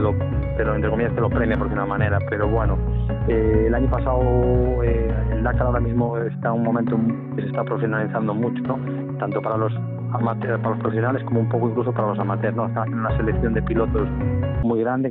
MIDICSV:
0, 0, Header, 1, 6, 480
1, 0, Start_track
1, 0, Tempo, 444444
1, 701, Time_signature, 4, 2, 24, 8
1, 15799, End_track
2, 0, Start_track
2, 0, Title_t, "Felt piano"
2, 0, Program_c, 0, 0
2, 0, Note_on_c, 0, 59, 74
2, 0, Note_on_c, 0, 71, 88
2, 187, Note_off_c, 0, 71, 0
2, 192, Note_off_c, 0, 59, 0
2, 221, Note_on_c, 0, 73, 88
2, 230, Note_on_c, 0, 61, 59
2, 672, Note_off_c, 0, 73, 0
2, 677, Note_off_c, 0, 61, 0
2, 702, Note_on_c, 0, 71, 106
2, 710, Note_on_c, 0, 59, 74
2, 907, Note_off_c, 0, 71, 0
2, 912, Note_off_c, 0, 59, 0
2, 942, Note_on_c, 0, 73, 82
2, 951, Note_on_c, 0, 61, 59
2, 1147, Note_off_c, 0, 73, 0
2, 1152, Note_off_c, 0, 61, 0
2, 1182, Note_on_c, 0, 71, 82
2, 1191, Note_on_c, 0, 59, 61
2, 1387, Note_off_c, 0, 71, 0
2, 1392, Note_off_c, 0, 59, 0
2, 1421, Note_on_c, 0, 73, 82
2, 1430, Note_on_c, 0, 61, 65
2, 1626, Note_off_c, 0, 73, 0
2, 1631, Note_off_c, 0, 61, 0
2, 1661, Note_on_c, 0, 70, 79
2, 1670, Note_on_c, 0, 58, 62
2, 1866, Note_off_c, 0, 70, 0
2, 1871, Note_off_c, 0, 58, 0
2, 1902, Note_on_c, 0, 71, 79
2, 1910, Note_on_c, 0, 59, 61
2, 2579, Note_off_c, 0, 71, 0
2, 2583, Note_off_c, 0, 59, 0
2, 2621, Note_on_c, 0, 73, 102
2, 2630, Note_on_c, 0, 61, 86
2, 2826, Note_off_c, 0, 73, 0
2, 2831, Note_off_c, 0, 61, 0
2, 2861, Note_on_c, 0, 68, 77
2, 2870, Note_on_c, 0, 56, 63
2, 3312, Note_off_c, 0, 68, 0
2, 3317, Note_off_c, 0, 56, 0
2, 3340, Note_on_c, 0, 73, 82
2, 3349, Note_on_c, 0, 61, 61
2, 3546, Note_off_c, 0, 73, 0
2, 3551, Note_off_c, 0, 61, 0
2, 3581, Note_on_c, 0, 70, 88
2, 3589, Note_on_c, 0, 58, 66
2, 3786, Note_off_c, 0, 70, 0
2, 3791, Note_off_c, 0, 58, 0
2, 3821, Note_on_c, 0, 71, 89
2, 3830, Note_on_c, 0, 59, 71
2, 4026, Note_off_c, 0, 71, 0
2, 4031, Note_off_c, 0, 59, 0
2, 4061, Note_on_c, 0, 73, 86
2, 4070, Note_on_c, 0, 61, 63
2, 4512, Note_off_c, 0, 73, 0
2, 4517, Note_off_c, 0, 61, 0
2, 4542, Note_on_c, 0, 70, 99
2, 4550, Note_on_c, 0, 58, 76
2, 4746, Note_off_c, 0, 70, 0
2, 4752, Note_off_c, 0, 58, 0
2, 4781, Note_on_c, 0, 73, 77
2, 4790, Note_on_c, 0, 61, 59
2, 4986, Note_off_c, 0, 73, 0
2, 4992, Note_off_c, 0, 61, 0
2, 5022, Note_on_c, 0, 71, 82
2, 5030, Note_on_c, 0, 59, 58
2, 5227, Note_off_c, 0, 71, 0
2, 5231, Note_off_c, 0, 59, 0
2, 5262, Note_on_c, 0, 73, 81
2, 5270, Note_on_c, 0, 61, 63
2, 5467, Note_off_c, 0, 73, 0
2, 5471, Note_off_c, 0, 61, 0
2, 5502, Note_on_c, 0, 70, 81
2, 5510, Note_on_c, 0, 58, 63
2, 5707, Note_off_c, 0, 70, 0
2, 5711, Note_off_c, 0, 58, 0
2, 5741, Note_on_c, 0, 73, 76
2, 5750, Note_on_c, 0, 61, 57
2, 6418, Note_off_c, 0, 73, 0
2, 6423, Note_off_c, 0, 61, 0
2, 14141, Note_on_c, 0, 73, 98
2, 14150, Note_on_c, 0, 61, 75
2, 14347, Note_off_c, 0, 73, 0
2, 14351, Note_off_c, 0, 61, 0
2, 14381, Note_on_c, 0, 66, 82
2, 14390, Note_on_c, 0, 54, 62
2, 14832, Note_off_c, 0, 66, 0
2, 14837, Note_off_c, 0, 54, 0
2, 14862, Note_on_c, 0, 73, 82
2, 14871, Note_on_c, 0, 61, 63
2, 15067, Note_off_c, 0, 73, 0
2, 15072, Note_off_c, 0, 61, 0
2, 15102, Note_on_c, 0, 70, 90
2, 15111, Note_on_c, 0, 58, 66
2, 15307, Note_off_c, 0, 70, 0
2, 15312, Note_off_c, 0, 58, 0
2, 15342, Note_on_c, 0, 71, 90
2, 15351, Note_on_c, 0, 59, 73
2, 15547, Note_off_c, 0, 71, 0
2, 15552, Note_off_c, 0, 59, 0
2, 15581, Note_on_c, 0, 73, 92
2, 15590, Note_on_c, 0, 61, 60
2, 15799, Note_off_c, 0, 61, 0
2, 15799, Note_off_c, 0, 73, 0
2, 15799, End_track
3, 0, Start_track
3, 0, Title_t, "Ambient pad"
3, 0, Program_c, 1, 92
3, 6461, Note_on_c, 1, 59, 83
3, 6461, Note_on_c, 1, 61, 75
3, 6461, Note_on_c, 1, 66, 78
3, 6461, Note_on_c, 1, 73, 94
3, 10263, Note_off_c, 1, 59, 0
3, 10263, Note_off_c, 1, 61, 0
3, 10263, Note_off_c, 1, 66, 0
3, 10301, Note_on_c, 1, 58, 85
3, 10301, Note_on_c, 1, 65, 76
3, 10301, Note_on_c, 1, 68, 78
3, 14103, Note_off_c, 1, 58, 0
3, 14103, Note_off_c, 1, 65, 0
3, 14103, Note_off_c, 1, 68, 0
3, 14142, Note_on_c, 1, 59, 86
3, 14142, Note_on_c, 1, 61, 77
3, 14142, Note_on_c, 1, 66, 76
3, 15799, Note_off_c, 1, 59, 0
3, 15799, Note_off_c, 1, 61, 0
3, 15799, Note_off_c, 1, 66, 0
3, 15799, Note_off_c, 1, 73, 0
3, 15799, End_track
4, 0, Start_track
4, 0, Title_t, "Synth pluck"
4, 0, Program_c, 2, 84
4, 0, Note_on_c, 2, 49, 90
4, 0, Note_on_c, 2, 54, 76
4, 0, Note_on_c, 2, 59, 84
4, 0, Note_on_c, 2, 61, 86
4, 209, Note_off_c, 2, 49, 0
4, 220, Note_off_c, 2, 54, 0
4, 222, Note_on_c, 2, 49, 88
4, 461, Note_on_c, 2, 73, 88
4, 689, Note_off_c, 2, 49, 0
4, 701, Note_off_c, 2, 59, 0
4, 702, Note_on_c, 2, 49, 98
4, 940, Note_on_c, 2, 54, 75
4, 1168, Note_off_c, 2, 49, 0
4, 1181, Note_off_c, 2, 61, 0
4, 1181, Note_on_c, 2, 49, 86
4, 1419, Note_on_c, 2, 59, 87
4, 1645, Note_off_c, 2, 49, 0
4, 1658, Note_on_c, 2, 49, 87
4, 1661, Note_off_c, 2, 73, 0
4, 1900, Note_on_c, 2, 61, 86
4, 2126, Note_off_c, 2, 49, 0
4, 2139, Note_on_c, 2, 49, 83
4, 2141, Note_off_c, 2, 54, 0
4, 2382, Note_on_c, 2, 73, 93
4, 2620, Note_off_c, 2, 49, 0
4, 2620, Note_off_c, 2, 59, 0
4, 2621, Note_off_c, 2, 61, 0
4, 2622, Note_off_c, 2, 73, 0
4, 2622, Note_on_c, 2, 46, 90
4, 2861, Note_on_c, 2, 53, 81
4, 3088, Note_off_c, 2, 46, 0
4, 3101, Note_on_c, 2, 46, 89
4, 3340, Note_on_c, 2, 56, 89
4, 3568, Note_off_c, 2, 46, 0
4, 3581, Note_on_c, 2, 46, 83
4, 3821, Note_on_c, 2, 58, 87
4, 4045, Note_off_c, 2, 46, 0
4, 4058, Note_on_c, 2, 46, 86
4, 4061, Note_off_c, 2, 53, 0
4, 4300, Note_on_c, 2, 61, 91
4, 4528, Note_off_c, 2, 46, 0
4, 4541, Note_off_c, 2, 56, 0
4, 4541, Note_on_c, 2, 46, 90
4, 4780, Note_on_c, 2, 53, 82
4, 5007, Note_off_c, 2, 46, 0
4, 5020, Note_on_c, 2, 46, 76
4, 5021, Note_off_c, 2, 58, 0
4, 5260, Note_on_c, 2, 56, 81
4, 5487, Note_off_c, 2, 46, 0
4, 5500, Note_on_c, 2, 46, 86
4, 5501, Note_off_c, 2, 61, 0
4, 5742, Note_on_c, 2, 58, 83
4, 5969, Note_off_c, 2, 46, 0
4, 5981, Note_off_c, 2, 53, 0
4, 5982, Note_on_c, 2, 46, 78
4, 6222, Note_on_c, 2, 61, 87
4, 6461, Note_off_c, 2, 56, 0
4, 6461, Note_off_c, 2, 58, 0
4, 6461, Note_off_c, 2, 61, 0
4, 6462, Note_off_c, 2, 46, 0
4, 6462, Note_on_c, 2, 49, 94
4, 6699, Note_on_c, 2, 54, 76
4, 6926, Note_off_c, 2, 49, 0
4, 6939, Note_on_c, 2, 49, 82
4, 7182, Note_on_c, 2, 59, 85
4, 7408, Note_off_c, 2, 49, 0
4, 7420, Note_on_c, 2, 49, 90
4, 7662, Note_on_c, 2, 61, 87
4, 7890, Note_off_c, 2, 49, 0
4, 7900, Note_off_c, 2, 54, 0
4, 7903, Note_on_c, 2, 49, 88
4, 8142, Note_on_c, 2, 73, 90
4, 8370, Note_off_c, 2, 49, 0
4, 8382, Note_off_c, 2, 59, 0
4, 8383, Note_on_c, 2, 49, 95
4, 8620, Note_on_c, 2, 54, 77
4, 8849, Note_off_c, 2, 49, 0
4, 8862, Note_off_c, 2, 61, 0
4, 8862, Note_on_c, 2, 49, 84
4, 9100, Note_on_c, 2, 59, 86
4, 9327, Note_off_c, 2, 49, 0
4, 9340, Note_on_c, 2, 49, 87
4, 9341, Note_off_c, 2, 73, 0
4, 9581, Note_on_c, 2, 61, 86
4, 9806, Note_off_c, 2, 49, 0
4, 9819, Note_on_c, 2, 49, 86
4, 9821, Note_off_c, 2, 54, 0
4, 10063, Note_on_c, 2, 73, 91
4, 10300, Note_off_c, 2, 49, 0
4, 10301, Note_off_c, 2, 59, 0
4, 10301, Note_off_c, 2, 61, 0
4, 10302, Note_off_c, 2, 73, 0
4, 10302, Note_on_c, 2, 46, 92
4, 10541, Note_on_c, 2, 53, 78
4, 10769, Note_off_c, 2, 46, 0
4, 10782, Note_on_c, 2, 46, 85
4, 11021, Note_on_c, 2, 56, 89
4, 11248, Note_off_c, 2, 46, 0
4, 11261, Note_on_c, 2, 46, 86
4, 11502, Note_on_c, 2, 58, 84
4, 11725, Note_off_c, 2, 46, 0
4, 11738, Note_on_c, 2, 46, 86
4, 11741, Note_off_c, 2, 53, 0
4, 11980, Note_on_c, 2, 61, 86
4, 12208, Note_off_c, 2, 46, 0
4, 12221, Note_off_c, 2, 56, 0
4, 12221, Note_on_c, 2, 46, 91
4, 12459, Note_on_c, 2, 53, 83
4, 12686, Note_off_c, 2, 46, 0
4, 12699, Note_on_c, 2, 46, 79
4, 12702, Note_off_c, 2, 58, 0
4, 12939, Note_on_c, 2, 56, 84
4, 13167, Note_off_c, 2, 46, 0
4, 13180, Note_on_c, 2, 46, 88
4, 13181, Note_off_c, 2, 61, 0
4, 13420, Note_on_c, 2, 58, 81
4, 13648, Note_off_c, 2, 46, 0
4, 13660, Note_off_c, 2, 53, 0
4, 13661, Note_on_c, 2, 46, 78
4, 13900, Note_on_c, 2, 61, 86
4, 14140, Note_off_c, 2, 56, 0
4, 14141, Note_off_c, 2, 46, 0
4, 14141, Note_off_c, 2, 58, 0
4, 14141, Note_off_c, 2, 61, 0
4, 14141, Note_on_c, 2, 49, 97
4, 14379, Note_on_c, 2, 54, 76
4, 14605, Note_off_c, 2, 49, 0
4, 14618, Note_on_c, 2, 49, 85
4, 14860, Note_on_c, 2, 59, 82
4, 15087, Note_off_c, 2, 49, 0
4, 15100, Note_on_c, 2, 49, 91
4, 15341, Note_on_c, 2, 61, 84
4, 15569, Note_off_c, 2, 49, 0
4, 15580, Note_off_c, 2, 54, 0
4, 15582, Note_on_c, 2, 49, 88
4, 15799, Note_off_c, 2, 49, 0
4, 15799, Note_off_c, 2, 59, 0
4, 15799, Note_off_c, 2, 61, 0
4, 15799, End_track
5, 0, Start_track
5, 0, Title_t, "808-style bass"
5, 0, Program_c, 3, 38
5, 0, Note_on_c, 3, 42, 101
5, 334, Note_off_c, 3, 42, 0
5, 348, Note_on_c, 3, 35, 114
5, 829, Note_on_c, 3, 39, 98
5, 845, Note_off_c, 3, 35, 0
5, 941, Note_on_c, 3, 35, 102
5, 957, Note_off_c, 3, 39, 0
5, 1062, Note_off_c, 3, 35, 0
5, 1069, Note_on_c, 3, 47, 106
5, 1308, Note_on_c, 3, 42, 100
5, 1325, Note_off_c, 3, 47, 0
5, 1416, Note_off_c, 3, 42, 0
5, 1421, Note_on_c, 3, 35, 105
5, 1882, Note_off_c, 3, 35, 0
5, 2141, Note_on_c, 3, 42, 110
5, 2372, Note_off_c, 3, 42, 0
5, 2621, Note_on_c, 3, 34, 113
5, 2852, Note_off_c, 3, 34, 0
5, 2861, Note_on_c, 3, 34, 104
5, 3214, Note_off_c, 3, 34, 0
5, 3469, Note_on_c, 3, 34, 106
5, 3709, Note_on_c, 3, 41, 97
5, 3725, Note_off_c, 3, 34, 0
5, 3816, Note_off_c, 3, 41, 0
5, 3820, Note_on_c, 3, 34, 102
5, 4173, Note_off_c, 3, 34, 0
5, 4188, Note_on_c, 3, 34, 104
5, 4879, Note_off_c, 3, 34, 0
5, 4909, Note_on_c, 3, 34, 103
5, 5247, Note_off_c, 3, 34, 0
5, 5261, Note_on_c, 3, 34, 104
5, 5952, Note_off_c, 3, 34, 0
5, 5981, Note_on_c, 3, 34, 107
5, 6221, Note_on_c, 3, 46, 101
5, 6238, Note_off_c, 3, 34, 0
5, 6449, Note_off_c, 3, 46, 0
5, 14141, Note_on_c, 3, 35, 110
5, 14372, Note_off_c, 3, 35, 0
5, 14381, Note_on_c, 3, 35, 107
5, 14964, Note_off_c, 3, 35, 0
5, 14989, Note_on_c, 3, 35, 105
5, 15327, Note_off_c, 3, 35, 0
5, 15341, Note_on_c, 3, 42, 103
5, 15694, Note_off_c, 3, 42, 0
5, 15708, Note_on_c, 3, 35, 109
5, 15799, Note_off_c, 3, 35, 0
5, 15799, End_track
6, 0, Start_track
6, 0, Title_t, "Cajon"
6, 221, Note_on_c, 9, 38, 32
6, 329, Note_off_c, 9, 38, 0
6, 348, Note_on_c, 9, 36, 94
6, 456, Note_off_c, 9, 36, 0
6, 463, Note_on_c, 9, 38, 46
6, 571, Note_off_c, 9, 38, 0
6, 703, Note_on_c, 9, 38, 41
6, 811, Note_off_c, 9, 38, 0
6, 939, Note_on_c, 9, 38, 49
6, 1047, Note_off_c, 9, 38, 0
6, 1069, Note_on_c, 9, 36, 91
6, 1177, Note_off_c, 9, 36, 0
6, 1182, Note_on_c, 9, 38, 49
6, 1290, Note_off_c, 9, 38, 0
6, 1421, Note_on_c, 9, 36, 99
6, 1529, Note_off_c, 9, 36, 0
6, 1662, Note_on_c, 9, 38, 106
6, 1770, Note_off_c, 9, 38, 0
6, 1902, Note_on_c, 9, 38, 21
6, 2010, Note_off_c, 9, 38, 0
6, 2029, Note_on_c, 9, 38, 38
6, 2137, Note_off_c, 9, 38, 0
6, 2141, Note_on_c, 9, 36, 98
6, 2249, Note_off_c, 9, 36, 0
6, 2384, Note_on_c, 9, 38, 46
6, 2492, Note_off_c, 9, 38, 0
6, 2621, Note_on_c, 9, 36, 106
6, 2729, Note_off_c, 9, 36, 0
6, 2861, Note_on_c, 9, 36, 100
6, 2969, Note_off_c, 9, 36, 0
6, 3101, Note_on_c, 9, 38, 49
6, 3209, Note_off_c, 9, 38, 0
6, 3469, Note_on_c, 9, 36, 90
6, 3577, Note_off_c, 9, 36, 0
6, 3581, Note_on_c, 9, 38, 107
6, 3661, Note_off_c, 9, 38, 0
6, 3661, Note_on_c, 9, 38, 34
6, 3742, Note_off_c, 9, 38, 0
6, 3742, Note_on_c, 9, 38, 43
6, 3821, Note_on_c, 9, 36, 83
6, 3850, Note_off_c, 9, 38, 0
6, 3929, Note_off_c, 9, 36, 0
6, 4062, Note_on_c, 9, 38, 32
6, 4170, Note_off_c, 9, 38, 0
6, 4187, Note_on_c, 9, 36, 95
6, 4295, Note_off_c, 9, 36, 0
6, 4303, Note_on_c, 9, 38, 46
6, 4411, Note_off_c, 9, 38, 0
6, 4543, Note_on_c, 9, 38, 40
6, 4651, Note_off_c, 9, 38, 0
6, 4781, Note_on_c, 9, 38, 49
6, 4845, Note_off_c, 9, 38, 0
6, 4845, Note_on_c, 9, 38, 43
6, 4909, Note_on_c, 9, 36, 92
6, 4953, Note_off_c, 9, 38, 0
6, 4965, Note_on_c, 9, 38, 30
6, 5017, Note_off_c, 9, 36, 0
6, 5022, Note_off_c, 9, 38, 0
6, 5022, Note_on_c, 9, 38, 49
6, 5130, Note_off_c, 9, 38, 0
6, 5261, Note_on_c, 9, 36, 100
6, 5341, Note_on_c, 9, 38, 35
6, 5369, Note_off_c, 9, 36, 0
6, 5421, Note_off_c, 9, 38, 0
6, 5421, Note_on_c, 9, 38, 33
6, 5501, Note_off_c, 9, 38, 0
6, 5501, Note_on_c, 9, 38, 111
6, 5581, Note_off_c, 9, 38, 0
6, 5581, Note_on_c, 9, 38, 33
6, 5661, Note_off_c, 9, 38, 0
6, 5661, Note_on_c, 9, 38, 33
6, 5741, Note_off_c, 9, 38, 0
6, 5741, Note_on_c, 9, 38, 36
6, 5849, Note_off_c, 9, 38, 0
6, 5869, Note_on_c, 9, 38, 22
6, 5977, Note_off_c, 9, 38, 0
6, 5981, Note_on_c, 9, 36, 96
6, 6089, Note_off_c, 9, 36, 0
6, 6108, Note_on_c, 9, 38, 31
6, 6216, Note_off_c, 9, 38, 0
6, 6462, Note_on_c, 9, 38, 38
6, 6570, Note_off_c, 9, 38, 0
6, 6700, Note_on_c, 9, 38, 50
6, 6808, Note_off_c, 9, 38, 0
6, 6942, Note_on_c, 9, 38, 49
6, 7050, Note_off_c, 9, 38, 0
6, 7422, Note_on_c, 9, 38, 109
6, 7501, Note_off_c, 9, 38, 0
6, 7501, Note_on_c, 9, 38, 35
6, 7581, Note_off_c, 9, 38, 0
6, 7581, Note_on_c, 9, 38, 43
6, 7661, Note_off_c, 9, 38, 0
6, 7661, Note_on_c, 9, 38, 35
6, 7769, Note_off_c, 9, 38, 0
6, 7901, Note_on_c, 9, 38, 33
6, 8009, Note_off_c, 9, 38, 0
6, 8028, Note_on_c, 9, 38, 33
6, 8136, Note_off_c, 9, 38, 0
6, 8143, Note_on_c, 9, 38, 46
6, 8251, Note_off_c, 9, 38, 0
6, 8383, Note_on_c, 9, 38, 41
6, 8491, Note_off_c, 9, 38, 0
6, 8619, Note_on_c, 9, 38, 48
6, 8727, Note_off_c, 9, 38, 0
6, 8862, Note_on_c, 9, 38, 50
6, 8970, Note_off_c, 9, 38, 0
6, 9098, Note_on_c, 9, 38, 40
6, 9206, Note_off_c, 9, 38, 0
6, 9342, Note_on_c, 9, 38, 110
6, 9450, Note_off_c, 9, 38, 0
6, 9582, Note_on_c, 9, 38, 21
6, 9690, Note_off_c, 9, 38, 0
6, 9709, Note_on_c, 9, 38, 37
6, 9817, Note_off_c, 9, 38, 0
6, 9817, Note_on_c, 9, 38, 38
6, 9925, Note_off_c, 9, 38, 0
6, 10064, Note_on_c, 9, 38, 44
6, 10172, Note_off_c, 9, 38, 0
6, 10302, Note_on_c, 9, 38, 39
6, 10410, Note_off_c, 9, 38, 0
6, 10539, Note_on_c, 9, 38, 48
6, 10647, Note_off_c, 9, 38, 0
6, 10781, Note_on_c, 9, 38, 47
6, 10889, Note_off_c, 9, 38, 0
6, 11261, Note_on_c, 9, 38, 110
6, 11341, Note_off_c, 9, 38, 0
6, 11341, Note_on_c, 9, 38, 35
6, 11421, Note_off_c, 9, 38, 0
6, 11421, Note_on_c, 9, 38, 43
6, 11501, Note_off_c, 9, 38, 0
6, 11501, Note_on_c, 9, 38, 35
6, 11609, Note_off_c, 9, 38, 0
6, 11741, Note_on_c, 9, 38, 31
6, 11849, Note_off_c, 9, 38, 0
6, 11868, Note_on_c, 9, 38, 32
6, 11976, Note_off_c, 9, 38, 0
6, 11983, Note_on_c, 9, 38, 47
6, 12091, Note_off_c, 9, 38, 0
6, 12222, Note_on_c, 9, 38, 41
6, 12330, Note_off_c, 9, 38, 0
6, 12461, Note_on_c, 9, 38, 52
6, 12525, Note_off_c, 9, 38, 0
6, 12525, Note_on_c, 9, 38, 45
6, 12588, Note_off_c, 9, 38, 0
6, 12588, Note_on_c, 9, 38, 38
6, 12644, Note_off_c, 9, 38, 0
6, 12644, Note_on_c, 9, 38, 30
6, 12701, Note_off_c, 9, 38, 0
6, 12701, Note_on_c, 9, 38, 50
6, 12809, Note_off_c, 9, 38, 0
6, 12941, Note_on_c, 9, 38, 34
6, 13020, Note_off_c, 9, 38, 0
6, 13020, Note_on_c, 9, 38, 34
6, 13100, Note_off_c, 9, 38, 0
6, 13100, Note_on_c, 9, 38, 33
6, 13181, Note_off_c, 9, 38, 0
6, 13181, Note_on_c, 9, 38, 105
6, 13261, Note_off_c, 9, 38, 0
6, 13261, Note_on_c, 9, 38, 34
6, 13341, Note_off_c, 9, 38, 0
6, 13341, Note_on_c, 9, 38, 34
6, 13421, Note_off_c, 9, 38, 0
6, 13421, Note_on_c, 9, 38, 35
6, 13529, Note_off_c, 9, 38, 0
6, 13548, Note_on_c, 9, 38, 21
6, 13656, Note_off_c, 9, 38, 0
6, 13661, Note_on_c, 9, 38, 31
6, 13769, Note_off_c, 9, 38, 0
6, 13788, Note_on_c, 9, 38, 32
6, 13896, Note_off_c, 9, 38, 0
6, 14141, Note_on_c, 9, 36, 109
6, 14249, Note_off_c, 9, 36, 0
6, 14381, Note_on_c, 9, 36, 96
6, 14489, Note_off_c, 9, 36, 0
6, 14622, Note_on_c, 9, 38, 49
6, 14730, Note_off_c, 9, 38, 0
6, 14989, Note_on_c, 9, 36, 90
6, 15097, Note_off_c, 9, 36, 0
6, 15102, Note_on_c, 9, 38, 108
6, 15181, Note_off_c, 9, 38, 0
6, 15181, Note_on_c, 9, 38, 35
6, 15261, Note_off_c, 9, 38, 0
6, 15261, Note_on_c, 9, 38, 43
6, 15341, Note_on_c, 9, 36, 88
6, 15369, Note_off_c, 9, 38, 0
6, 15449, Note_off_c, 9, 36, 0
6, 15581, Note_on_c, 9, 38, 31
6, 15689, Note_off_c, 9, 38, 0
6, 15708, Note_on_c, 9, 36, 94
6, 15799, Note_off_c, 9, 36, 0
6, 15799, End_track
0, 0, End_of_file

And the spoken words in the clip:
lo, te lo entre comillas, te lo premia por una manera. Pero bueno, eh, el año pasado eh, el Dakar ahora mismo está en un momento que se está profesionalizando mucho, ¿no? Tanto para los para los profesionales como un poco incluso para los amateurs, ¿no? Están haciendo una selección de pilotos muy grande.